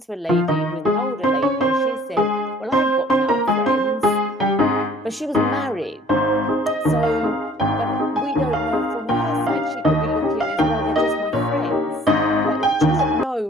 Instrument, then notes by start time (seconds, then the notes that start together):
honky-tonk piano
0.29 F3 F4 F5
0.48 D#3 D#4 D#5
0.85 G#3 G#4 G#5
1.23 C4 C5 C6
1.42 C#4 C#5 C#6
1.61 C4 C5 C6
2.17 G#3 G#4 G#5
2.72 C4 C5 C6
3.10 C4 C5 C6
3.29 A#3 A#4 A#5
3.47 G#3 G#4 G#5
3.66 C4 C5 C6
4.03 G#3 G#4 G#5
4.40 G3 G4 G5
4.59 G#2 C4 D#4 G#4
5.34 G#2 C4 D#4 G#4
6.09 G#1 G#2 C5
6.48 C4 D#4 G#4
6.66 D#5
6.85 D#2 D#3
7.03 F5
7.23 C4 D#4 G#4
7.60 G#1 G#2 G5
7.99 C4 D#4 G#4
8.16 G#5
8.35 D#2 D#3
8.53 F5
8.72 C4 D#4 G#4
9.09 A#1 A#2 G5
9.47 C#4 D#4 G4 F5
9.85 D#2 D#3 D#5
10.22 C#4 D#4 G4
10.40 F5
10.59 D#2 D#3 G5
10.96 A#3 D#4 G4 D#5
11.33 A#1 A#2 C#5
11.70 A#3 D#4 G4
12.07 G#1 G#2 D#5
12.44 C4 D#4 G#4
12.63 G5
12.81 D#2 D#3
12.99 G#5
13.19 C4 D#4 G#4